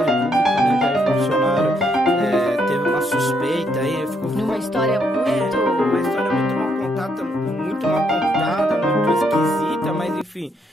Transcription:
0.08 0.20 B2 medium
0.08 0.23 F5 medium
0.21 0.34 B3 soft
0.32 0.46 D4 soft
0.32 0.45 G5 medium
0.45 0.58 G3 soft
0.45 0.58 G#5 medium
0.57 0.70 B2 soft
0.57 0.82 G5 medium
0.70 0.83 B3 soft
0.81 0.95 D4 soft
0.81 0.94 F5 medium
0.95 1.07 G3 soft
0.95 1.07 D#5 medium
1.06 1.19 C3 medium
1.06 1.21 D5 medium
1.19 1.32 C4 soft
1.31 1.44 D#4 soft
1.31 1.53 C5 medium
1.45 1.56 G3 soft
1.57 1.69 D#3 soft
1.57 1.71 D#5 medium
1.70 1.82 G3 soft
1.81 1.95 G4 soft
1.81 1.93 F5 medium
1.94 2.06 C4 soft
1.94 2.06 G5 medium
2.06 2.19 F3 soft
2.06 2.29 F5 medium
2.20 2.33 G#3 soft
2.32 2.46 F4 soft
2.32 2.45 D#5 medium
2.46 2.59 D4 soft
2.46 2.59 D5 medium
2.58 2.71 G3 soft
2.58 2.83 B4 medium
2.73 2.87 G3 soft
2.85 3.00 F4 soft
2.85 3.02 B4 medium
2.99 3.13 D4 soft
3.12 3.26 C3 soft
3.12 3.63 B4 medium
3.27 3.41 C4 soft
3.40 3.55 D#4 soft
3.54 3.68 G3 soft
3.67 3.81 C3 soft
3.67 4.21 C5 soft
3.81 3.95 C4 soft
3.94 4.08 D#4 soft
4.08 4.22 G3 soft
4.22 4.35 C3 soft
4.35 4.49 C4 soft
4.48 4.63 D#4 soft
4.62 4.75 G3 soft
4.75 4.88 C3 soft
4.75 4.88 C5 medium
4.88 5.02 G3 soft
4.88 5.01 D#5 medium
5.00 5.15 D#4 soft
5.00 5.14 D5 medium
5.14 5.28 C4 soft
5.14 5.27 D#5 medium
5.26 5.40 C3 soft
5.26 5.40 D5 medium
5.40 5.54 G3 soft
5.40 5.53 A#4 soft
5.53 5.67 D#4 soft
5.53 5.66 C5 medium
5.66 5.78 C4 soft
5.66 5.79 A#4 medium
5.79 5.92 B2 soft
5.79 6.04 C4 soft
5.79 5.94 G#4 medium
5.92 6.06 F3 soft
6.04 6.18 D4 soft
6.04 6.17 G4 medium
6.18 6.31 G3 soft
6.18 6.31 B4 medium
6.30 6.43 C3 soft
6.30 6.67 C4 medium
6.30 7.79 G4 medium
6.44 6.57 G3 soft
6.56 6.70 D#4 soft
6.69 6.82 C4 soft
6.82 6.94 C3 soft
6.95 7.08 G3 soft
7.08 7.21 D#4 soft
7.21 7.34 C4 soft
7.34 7.46 C3 soft
7.46 7.59 G3 soft
7.58 7.71 D#4 soft
7.71 7.83 C4 soft
7.84 7.96 D#3 soft
7.84 7.96 D#5 medium
7.96 8.10 G3 soft
7.96 8.09 G5 medium
8.09 8.22 D#4 soft
8.09 8.21 F5 medium
8.22 8.35 A#3 soft
8.22 8.34 G5 medium
8.34 8.46 D#3 soft
8.34 8.46 F5 medium
8.46 8.59 G3 soft
8.46 8.58 D5 medium
8.58 8.71 D#4 soft
8.58 8.70 D#5 medium
8.71 8.83 A#3 soft
8.71 8.83 D5 medium
8.82 8.95 D3 medium
8.82 9.06 D#4 medium
8.82 9.07 C5 medium
8.95 9.08 G#3 soft
9.07 9.21 F4 soft
9.07 9.20 A#4 medium
9.21 9.33 A#3 soft
9.21 9.33 D5 medium
9.32 9.45 D#3 medium
9.32 9.56 D#4 medium
9.32 10.21 A#4 medium
9.45 9.58 G3 soft
9.57 9.70 D#4 soft
9.70 9.83 A#3 soft
9.82 9.94 D#3 soft
9.95 10.07 G3 soft
10.07 10.20 D#4 soft

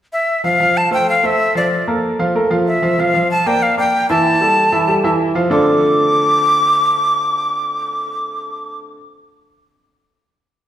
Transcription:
0.13 0.42 E5 medium
0.44 0.57 F3 medium
0.44 0.57 F4 medium
0.44 0.57 F5 medium
0.44 0.79 F5 loud
0.60 0.86 F3 medium
0.60 0.86 F4 medium
0.60 0.86 F5 medium
0.77 0.92 A5 medium
0.91 1.17 A3 medium
0.91 1.17 A4 medium
0.91 1.17 C5 medium
0.91 1.07 G5 loud
1.09 1.27 F5 medium
1.23 1.49 A3 medium
1.23 1.49 A4 medium
1.23 1.50 C5 medium
1.23 1.56 E5 loud
1.55 1.81 F3 medium
1.55 1.81 F4 medium
1.55 1.86 D5 medium
1.55 1.81 F5 medium
1.87 2.13 A#3 medium
1.87 2.13 A4 medium
1.87 2.13 A#4 medium
2.19 2.32 F3 medium
2.19 2.32 F4 medium
2.19 2.32 F5 medium
2.35 2.48 A3 medium
2.35 2.48 A4 medium
2.35 2.48 A#4 medium
2.50 2.76 F3 medium
2.50 2.77 F4 medium
2.50 2.77 F5 medium
2.67 3.02 E5 medium
2.82 2.95 F3 medium
2.82 2.95 F4 medium
2.82 2.95 F5 medium
2.99 3.11 F3 medium
2.99 3.12 F4 medium
2.99 3.12 F5 medium
2.99 3.30 F5 loud
3.14 3.40 F3 medium
3.14 3.40 F4 medium
3.14 3.40 F5 medium
3.31 3.48 A5 loud
3.46 3.72 A#3 medium
3.46 3.72 A#4 medium
3.46 3.72 D5 medium
3.46 3.64 G5 loud
3.63 3.78 F5 loud
3.78 4.03 A#3 medium
3.78 4.03 A#4 medium
3.78 4.04 D5 medium
3.78 4.07 G5 loud
4.10 4.35 E3 medium
4.10 4.35 E4 medium
4.10 4.35 E5 medium
4.10 5.15 A5 loud
4.41 4.66 G3 medium
4.41 4.67 G4 medium
4.41 4.67 A4 medium
4.72 4.85 E3 medium
4.72 4.85 E4 medium
4.72 4.85 E5 medium
4.88 5.00 G3 medium
4.88 5.01 G4 medium
4.88 5.01 A4 medium
5.04 5.29 E3 medium
5.04 5.29 E4 medium
5.04 5.30 E5 medium
5.35 5.48 F3 medium
5.35 5.48 F4 medium
5.35 5.48 F5 medium
5.50 8.96 D3 medium
5.50 8.96 A3 medium
5.50 8.96 C4 medium
5.50 8.96 D4 medium
5.50 8.97 F4 medium
5.50 8.97 A4 loud
5.50 8.78 D6 loud

